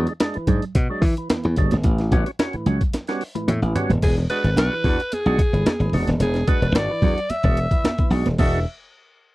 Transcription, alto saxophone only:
4.03 G#4
4.30 B4
4.58 B4
5.13 G#4
6.22 G#4
6.48 B4
6.75 D5
7.30 E5
8.39 E5

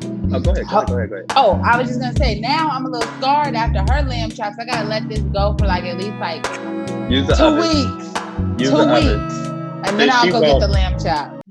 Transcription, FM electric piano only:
Already playing: G#3 E4
0.00 B2 F#3 G#3 E4
1.73 C#3 E3 A#3 D#4
2.14 C#3 E3 A#3 C#4
3.43 C#3 E3 A#3 D#4
4.72 C#3 E3 A#3 D#4
5.57 B2 F#3 G#3 E4
6.86 B2 F#3 G#3 E4
8.58 C#3 E3 A#3 D#5
9.00 C#3 E3 A#3 C#4
10.29 C#3 E3 A#3 D#4

